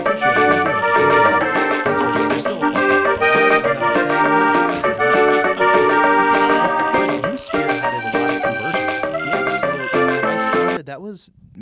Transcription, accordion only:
X:1
M:4/4
L:1/8
Q:1/4=201
K:Gm
V:1 name="Accordion"
[Ad] [d^f]3 [Ad] [Bd]2 [Bd]- | [Bd] [Ac]3 [GB]3 z | z [GB] [Gc]2 [Bd] [eg]2 [eg] | [df] [Bd] [Fc] [GB]4 z |
[Ad] [d^f]3 [Ad] [Bd]2 [GB]- | [GB]3 [EG]4 z | z2 [=ef] g b g3 | [^fg]4 z [=e=f]3 |
d c d c [CA]4 |]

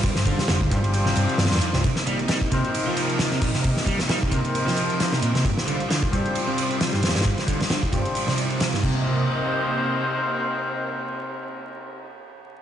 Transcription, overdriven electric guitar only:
X:1
M:4/4
L:1/16
Q:"Swing 16ths" 1/4=133
K:Cm
V:1 name="Overdriven electric guitar" clef=bass
G,, z D, z D, z G,, z2 C,4 G,, F,, G,, | C, z G, z G, z C, z2 F,4 C, B,, C, | C, z G, z G, z C, z2 F,4 C, B,, C, | G,, z D, z D, z G,, z2 C,4 G,, F,, G,, |
G,, z D, z D, z G,, z2 C,4 G,, C,2- | C,2 z12 z2 | z16 |]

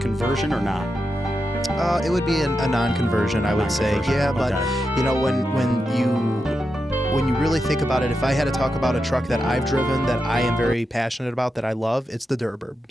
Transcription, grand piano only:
X:1
M:4/4
L:1/8
Q:1/4=202
K:Gm
V:1 name="Grand piano"
[G,Gg] [B,Bd]2 [G,Gg]2 [B,Bd] [G,Gg]2 | [G,Gg]2 [B,Bd] [G,Gg]2 [B,Bd]2 [F,Ff] | z [B,Bb]2 [Fff']2 [B,Bb]2 [F,Ff] | [F,Ff] [Ccc']2 [F,Ff] [=B,=B=b] [Fff']2 [G,Gg]- |
[G,Gg] [B,Bb]2 [Eee']2 [B,Bb]2 [C,Cc] | [C,Cc] [G,Gg]2 [D,Dd] [^F,^F^f] [Ddd']2 [F,Ff]- | [^F,^F^f] [G,Gg]2 [Ddd']2 [G,Gg]2 [^C,^C^c] | [^C,^C^c] [G,Gg]2 [C,Cc] [=E,=E=e] [Cc^c']2 [F,Ff]- |
[F,Ff] [A,Aa]2 [Ddd']2 [A,Aa]2 [C,Cc] |]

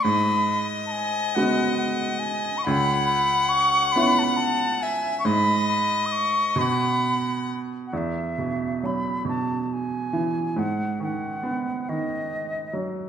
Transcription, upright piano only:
X:1
M:6/8
L:1/8
Q:3/8=46
K:E
V:1 name="Upright piano" clef=bass
G,,3 [G,B,F]3 | C,,3 [B,CE]3 | G,,3 B,,3 | E,, B,, F, B,,2 E, |
G,, D, B, D,2 F, |]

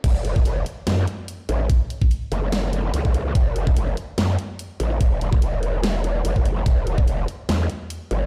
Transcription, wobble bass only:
X:1
M:4/4
L:1/8
Q:"Swing 16ths" 1/4=145
K:F#phr
V:1 name="Wobble bass" clef=bass
F,,,2 F,,, z F,, z2 A,,, | z3 F,,,3 C,,2 | F,,,2 F,,, z F,, z2 A,,, | E,,,2 E,,,4 F,,,2 |
E,,,2 E,,, z E,, z2 G,,, |]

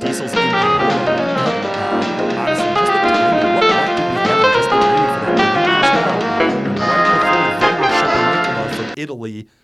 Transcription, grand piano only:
X:1
M:4/4
L:1/8
Q:"Swing" 1/4=215
K:Fm
V:1 name="Grand piano"
z4 z [A,B,CDF] z [G,B,DEF] | z4 z [G,B,DEF] z [A,B,CEF] | z4 z [A,B,CEF]3 | [G,=A,CEF]3 z4 z |
z [A,B,CDF] z3 [A,B,CDF] z2 | z4 z [A,B,D_F_G]3 | z8 | z8 |]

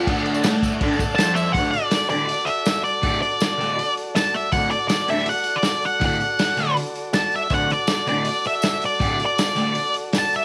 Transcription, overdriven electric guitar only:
X:1
M:4/4
L:1/8
Q:1/4=161
K:D
V:1 name="Overdriven electric guitar" clef=bass
[D,,D,]2 [A,,A,]2 [D,,D,] z [=F,,=F,]2 | [D,,A,,D,] z2 [D,,A,,D,] z4 | [D,,A,,D,] z2 [D,,A,,D,] z4 | [D,,A,,D,] z2 [D,,A,,D,] z4 |
[D,,A,,D,] z2 [D,,A,,D,] z4 | [D,,A,,D,] z2 [D,,A,,D,] z4 | [D,,A,,D,] z2 [D,,A,,D,] z4 |]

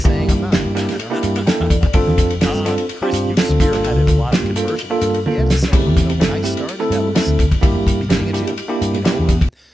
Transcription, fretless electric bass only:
X:1
M:4/4
L:1/16
Q:1/4=127
K:Gdor
V:1 name="Fretless electric bass" clef=bass
G,,, G,,3 G,,, G,,2 z3 G,,2 z E,,2 z | G,,, F,,3 G,,, G,,2 z3 G,,2 z D,, G,,,2- | G,,, D,,3 G,,, G,,2 z3 G,,2 z C,,2 z | G,,, E,,3 G,,, G,,2 z3 G,,2 z D,,2 z |
G,,, G,,3 G,,, G,,2 z3 G,,2 z E,,2 z |]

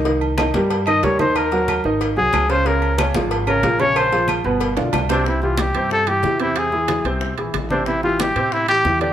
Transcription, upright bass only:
X:1
M:4/4
L:1/8
Q:1/4=184
K:Cphr
V:1 name="Upright bass" clef=bass
C,,3 G,,3 E,,2- | E,,3 A,,,2 C,, D,,2- | D,,3 A,,,3 B,,,2- | B,,,3 G,,,2 =B,,, C,,2- |
[K:C] C,,3 G,,3 E,,2- | E,,3 ^B,,,2 _B,,, A,,,2- | A,,,3 A,,3 E,,2 |]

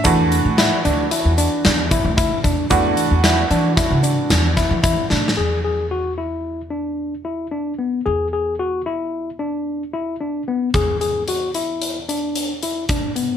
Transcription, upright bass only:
X:1
M:5/4
L:1/16
Q:1/4=112
K:Emix
V:1 name="Upright bass" clef=bass
E,,3 A,,2 z D,,2 z E,,2 z E,,3 D,,2 z E,,2 | E,,2 z E,,3 E,2 z C,2 z E,,3 E,2 z A,,2 | E,,16- E,,4 | E,,16- E,,4 |
E,,16- E,,4 |]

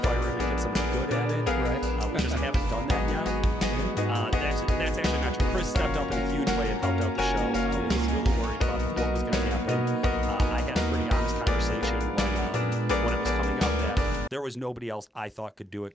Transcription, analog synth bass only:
X:1
M:4/4
L:1/8
Q:1/4=84
K:A#phr
V:1 name="Analog synth bass" clef=bass
A,,, A,,, A,,, A,, A,,, A,,, =D,, =G,,, | G,,, G,,, G,,, G,, G,,, G,,, C,, E,,, | F,,, F,,, F,,, F,, F,,, F,,, C,, A,,, | B,,, B,,, B,,, B,, B,,, B,,, D,, =A,,, |
A,,, A,,, A,,, A,, A,,, A,,, =D,, =G,,, |]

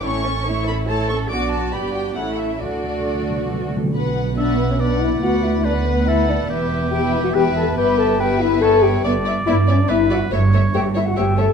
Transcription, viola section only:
X:1
M:3/4
L:1/8
Q:1/4=141
K:D
V:1 name="Viola section"
[A,E] C [A,E] C [A,E] C | [B,D]2 [B,D]2 [A,C]2 | [A,D]4- [A,D] z | [K:Bm] B,2 B,2 B,2 |
B,2 B,4 | B,2 B,2 B,2 | B,2 B,4 | [K:Edor] B, B, B, B, B, B, |
A, A, A, A, A, A, |]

